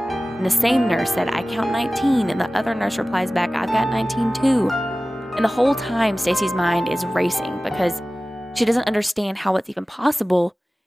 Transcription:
Already playing: D2 D3 A#3 D4 F4 G#4 A#4 C5 G#5 A#5 C6
0.08 D#1 D#2 G4 G5
0.28 A#2
0.42 A#3
0.57 A#2
0.69 D#4 F4 F5
0.86 A#3
0.99 A#2 G4 G5
1.19 A#3
1.34 A#2
1.49 A#3
1.63 D#4 G#4 G#5
1.81 A#3
1.93 D#2 G4 G5
2.12 A#2
2.26 A#3
2.41 C#4
2.55 D#4
2.68 C#4
2.83 A#3
2.98 A#2
3.13 A#3
3.28 C#4
3.41 D#4
3.58 C#4
3.68 C2 A4 A5
3.87 C3
4.04 A3
4.20 C4
4.39 D#4
4.57 C4
4.70 A3 F5 F6
4.90 C3
5.06 A3
5.20 C4
5.32 D#4 D#5 D#6
5.53 C4
5.65 C2 D5 D6
5.85 C3
6.02 A3
6.16 C4
6.30 D#4 C5 C6
6.52 C4
6.66 A3 A4 A5
6.87 C3
7.03 A3
7.21 C4
7.34 D#4 G4 G5
7.56 C4
7.70 D2 A3 D4 F#4 F#5

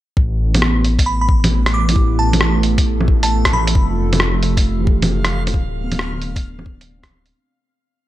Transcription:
0.17 A1 E3, kick
0.45 B3
0.55 A3 B3, closed hi-hat, low bongo
0.62 cross-stick
0.82 A4, closed hi-hat
0.91 B4
0.99 kick, closed hi-hat
1.06 B5
1.21 B5
1.29 kick
1.44 closed hi-hat, low bongo
1.66 cross-stick, closed hi-hat
1.74 D6
1.89 E4, closed hi-hat, low bongo
1.96 G4, kick
2.19 A5
2.33 closed hi-hat, low bongo
2.41 cross-stick
2.63 closed hi-hat
2.78 kick, closed hi-hat
3.01 low bongo
3.08 kick
3.23 A5, closed hi-hat
3.45 kick, cross-stick, closed hi-hat
3.53 B5, low bongo
3.67 closed hi-hat
3.75 F1 C3 F5, kick
3.90 F4
4.13 closed hi-hat, low bongo
4.20 cross-stick
4.43 closed hi-hat
4.57 kick, closed hi-hat
4.80 E3
4.85 G4, kick
4.90 A4
5.02 closed hi-hat, low bongo
5.25 cross-stick, closed hi-hat
5.47 closed hi-hat, low bongo
5.54 D1, kick
5.84 B3
5.92 D4 D5, closed hi-hat, low bongo
5.99 cross-stick
6.22 closed hi-hat
6.36 kick, closed hi-hat
6.59 low bongo
6.66 B3, kick
6.81 closed hi-hat
6.99 C4
7.03 kick, cross-stick, closed hi-hat
7.11 low bongo
7.26 closed hi-hat

